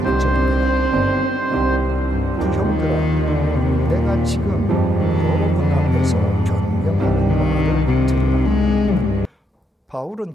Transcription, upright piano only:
\new Staff \with { instrumentName = "Upright piano" } { \clef bass \time 4/4 \key c \minor \tempo 4 = 104 <c, c ees c' d' g'>4. <g,, g, ees c' d' g'>8 r8 <c, c ees c' d' g'>4. | \key ees \major <ees, ees f bes ees' g'>1 | <f, f aes c' g'>1 | <c, c ees c' d' g'>1 | }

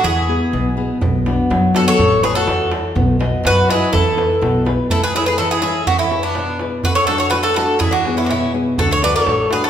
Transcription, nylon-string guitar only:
\new Staff \with { instrumentName = "Nylon-string guitar" } { \time 2/4 \key a \major \tempo 4 = 124 e8 <b e' gis'>8 b,8 <b e' gis'>8 | b,8 <b d' fis'>8 fis8 <b d' fis'>8 | a8 <e' a' cis''>8 e8 <e' a' cis''>8 | b8 <fis' b' dis''>8 fis8 <fis' b' dis''>8 |
e8 <e' b'>8 b,8 <e' gis' b'>8 | a8 <e' a' cis''>8 e8 <e' a' cis''>8 | e8 <e' gis' b'>8 b,8 <e' gis' b'>8 | d8 <d' fis' a'>8 a8 <d' fis' a'>8 |
e8 <b e' gis'>8 b,8 <b e' gis'>8 | d8 <a d' fis'>8 a8 <a d' fis'>8 | }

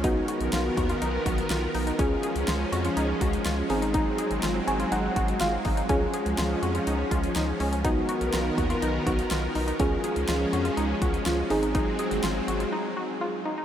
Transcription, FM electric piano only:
\new Staff \with { instrumentName = "FM electric piano" } { \time 4/4 \key cis \mixolydian \tempo 4 = 123 << { r1 | r1 | r4. gis''8 fis''4 eis''4 | r1 |
r1 | r1 | r1 | } \\ { <b dis' fis'>1 | <cis' eis' gis'>2.~ <cis' eis' gis'>8 <bis dis' gis'>8~ | <bis dis' gis'>2.~ <bis dis' gis'>8 r8 | <cis' eis' gis'>1 |
<b dis' fis'>2~ <b dis' fis'>8 <b dis' fis'>4. | <cis' eis' gis'>2.~ <cis' eis' gis'>8 <bis dis' gis'>8~ | <bis dis' gis'>2.~ <bis dis' gis'>8 r8 | } >> }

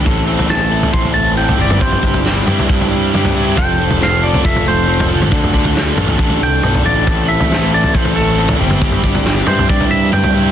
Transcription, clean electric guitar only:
\new Staff \with { instrumentName = "Clean electric guitar" } { \time 4/4 \key a \minor \tempo 4 = 137 r4 a''4 c'''8 a''8 g''8 d''8 | c''2. r4 | g''4 f''8 d''8 e''8 c''4.~ | c''4. r4 g''4 d''8~ |
d''8 e''4 d''8 c''8 a'4 r8 | r4. c''8 d''8 e''8 g''4 | }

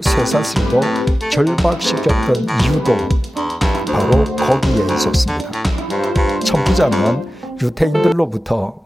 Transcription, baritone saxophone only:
\new Staff \with { instrumentName = "Baritone saxophone" } { \clef bass \time 4/4 \key a \minor \tempo 4 = 118 a,8 a,8 r8 a,8 a16 a16 r16 c16 r8 gis,8 | a,8 r16 a,8 r16 g,8 r8 e,8 g,8 d,8~ | d,8 d,8 r8 d,8 d16 d16 r16 a,16 r8 g,8 | g,8 r16 g,8 r16 f,8 r2 | }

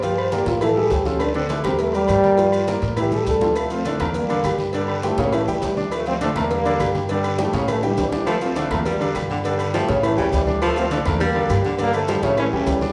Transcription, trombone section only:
\new Staff \with { instrumentName = "Trombone section" } { \clef bass \time 4/4 \key d \minor \tempo 4 = 204 << { r1 | r1 | r2. g4 | a8 c'8 a8 a8 bes4. r8 |
g4 a8 bes8 a8 g8 g4 | a8 c'8 a8 a8 bes4. r8 | g4 a8 bes8 a8 g8 g4 | a8 c'8 a8 a8 bes4. r8 |
g4 a8 r8 a8 g8 g4 | a8 c'8 a16. bes32 a8 bes4. r8 | bes8 a8 g8 a8 cis'8 cis'8 g4 | } \\ { r1 | r1 | r2. e4 | f8 a8 f8 f8 g4. r8 |
d4 f8 g8 e8 e8 e4 | f8 a8 f8 f8 g4. r8 | d4 f8 g8 e8 e8 e4 | f8 a8 f8 f8 g4. r8 |
d4 f8 r8 e8 e8 e4 | f8 a8 f8 f8 g4. r8 | g8 f8 d8 f8 a8 a8 e4 | } >> }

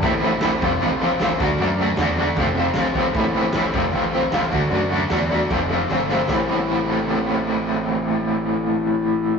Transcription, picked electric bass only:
\new Staff \with { instrumentName = "Picked electric bass" } { \clef bass \time 4/4 \key a \minor \tempo 4 = 153 a,,4 a,,8 f,,8 a,,4 a,,8 d,8 | fis,4 e,4 f,,4 a,,4 | a,,4 a,,8 f,,8 a,,4 a,,8 d,8 | fis,4 e,4 f,,4 g,,4 |
a,,1~ | a,,1 | }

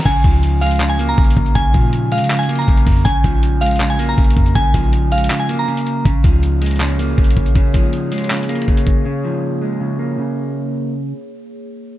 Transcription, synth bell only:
\new Staff \with { instrumentName = "Synth bell" } { \time 4/4 \key bes \minor \tempo 4 = 160 aes''4. f''8. aes''8 bes''4~ bes''16 | aes''4. f''8. aes''8 bes''4~ bes''16 | aes''4. f''8. aes''8 bes''4~ bes''16 | aes''4. f''8. aes''8 bes''4~ bes''16 |
r1 | r1 | r1 | r1 | }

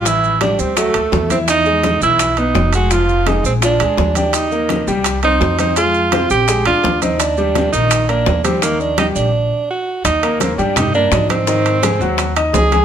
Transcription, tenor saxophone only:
\new Staff \with { instrumentName = "Tenor saxophone" } { \time 4/4 \key ees \major \tempo 4 = 168 e'4 d'8 c'8 a4. c'8 | dis'4. e'4 dis'4 ges'8 | f'4 ees'8 c'8 d'4. d'8 | ees'4. r4 ees'4 ees'8 |
f'4. g'4 f'4 c'8 | d'4. ees'4 d'4 c'8 | bes8 d'8 ees'8 d'4. fis'4 | ees'4 c'16. des'32 d'8 ees'8 d'4 c'8~ |
c'2~ c'8 r8 aes'4 | }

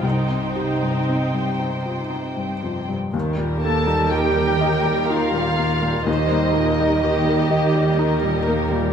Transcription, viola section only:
\new Staff \with { instrumentName = "Viola section" } { \clef bass \time 3/4 \key ees \major \tempo 4 = 61 << { ees'2 r4 | g'2. | g'2. | } \\ { r2. | ees16 g16 bes16 g16 ees16 g16 bes16 g16 ees16 g16 bes16 g16 | ees16 g16 bes16 g16 ees16 g16 bes16 g16 ees16 g16 bes16 g16 | } >> }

